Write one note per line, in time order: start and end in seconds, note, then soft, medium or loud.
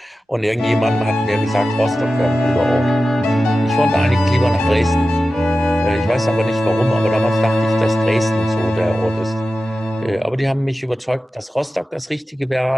0.60 1.19 A2 medium
0.60 0.82 C#4 soft
0.60 0.83 A4 soft
0.60 0.81 E5 medium
0.83 1.04 C#4 soft
0.83 1.05 A4 soft
0.83 1.05 F#5 medium
1.05 1.26 C#4 soft
1.05 1.28 A4 soft
1.05 1.26 G#5 medium
1.26 1.86 A2 soft
1.26 1.49 C#4 soft
1.26 1.50 A4 soft
1.26 1.48 A5 medium
1.49 1.70 C#4 soft
1.49 1.72 A4 soft
1.49 1.71 B5 medium
1.70 1.92 C#4 soft
1.70 1.93 A4 soft
1.70 1.86 A5 medium
1.85 1.93 F#5 soft
1.91 2.51 B2 medium
1.91 2.14 D4 soft
1.91 2.16 G#4 soft
1.91 3.01 E5 medium
2.15 2.36 D4 soft
2.15 2.37 G#4 soft
2.37 2.58 D4 soft
2.37 2.58 G#4 soft
2.59 3.16 B2 medium
2.59 2.80 D4 soft
2.59 2.80 G#4 soft
2.81 3.02 D4 soft
2.81 3.02 G#4 medium
3.02 3.24 D4 soft
3.02 3.24 G#4 soft
3.24 3.83 A2 medium
3.24 3.46 C#4 medium
3.24 3.46 A4 medium
3.24 3.32 E5 medium
3.45 3.68 C#4 soft
3.45 3.68 A4 soft
3.45 3.53 F#5 medium
3.68 3.91 C#4 soft
3.68 3.90 A4 medium
3.68 3.91 G#5 medium
3.89 4.52 F#2 medium
3.89 4.13 D4 medium
3.89 4.12 A4 soft
3.89 4.11 A5 medium
4.11 4.37 D4 soft
4.11 4.36 A4 medium
4.11 4.58 B5 medium
4.37 4.60 D4 soft
4.37 4.60 A4 soft
4.59 5.25 E2 medium
4.59 4.84 C#4 medium
4.59 4.84 A4 medium
4.59 4.67 A5 medium
4.83 5.08 C#4 soft
4.83 5.08 A4 soft
4.83 5.08 G#5 medium
5.08 5.32 C#4 soft
5.08 5.33 A4 soft
5.08 5.16 A5 medium
5.33 6.02 E2 medium
5.33 5.58 D4 medium
5.33 5.58 B4 soft
5.33 6.09 G#5 medium
5.58 5.84 D4 soft
5.58 5.84 B4 soft
5.84 6.10 D4 soft
5.84 6.10 B4 soft
6.11 9.98 A2 medium
6.11 9.97 E4 medium
6.11 9.97 C#5 medium
6.11 9.98 A5 medium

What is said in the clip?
und irgendjemanden hat mir gesagt, Rostock wäre ein guter Ort. Ich wollte eigentlich lieber nach Dresden. Äh, ich weiß aber nicht warum, aber damals dachte ich, dass Dresden so der Ort ist. Äh, aber die haben mich überzeugt, dass Rostock das Richtige wäre.